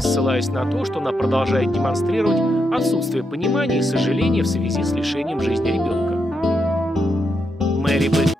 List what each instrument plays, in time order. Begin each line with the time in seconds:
0.04 fm electric piano G2 A3 C4 D4 F4
0.57 analog synth lead D4
0.83 analog synth lead G4
1.21 fm electric piano G2 A3 C4 D4 F4
1.47 fm electric piano G2 A3 C4 D4 G4
1.61 analog synth lead F4
1.73 fm electric piano G2 A3 C4 D4 G4
2.13 analog synth lead E4
2.25 fm electric piano C3 G3 B3 D4 E4
2.77 fm electric piano C3 G3 B3 D4 D#4
2.84 fm electric piano E4
3.43 fm electric piano C3 G3 B3 D4 G4
3.69 fm electric piano C3 G3 B3 D4 G4
3.95 fm electric piano C3 G3 B3 D4 E4
4.21 fm electric piano F2 G3 A3 C4 E4
4.74 analog synth lead D4
5.26 analog synth lead G4
5.38 fm electric piano F2 G3 A3 C4 E4
5.64 fm electric piano F2 G3 A3 C4 E4
5.79 analog synth lead F4
5.90 fm electric piano F2 G3 G#3 C4 E5
5.97 fm electric piano A3
6.31 analog synth lead E4
6.43 fm electric piano F2 G3 A3 C4 E4
6.95 fm electric piano F2 G3 A3 C4 G4
7.01 analog synth lead D4
7.60 fm electric piano F2 G3 A3 C4 G4
7.86 fm electric piano F2 G3 A3 C4 E4, snare
8.00 snare
8.12 fm electric piano F2 G3 A3 C4 E4, snare
8.26 snare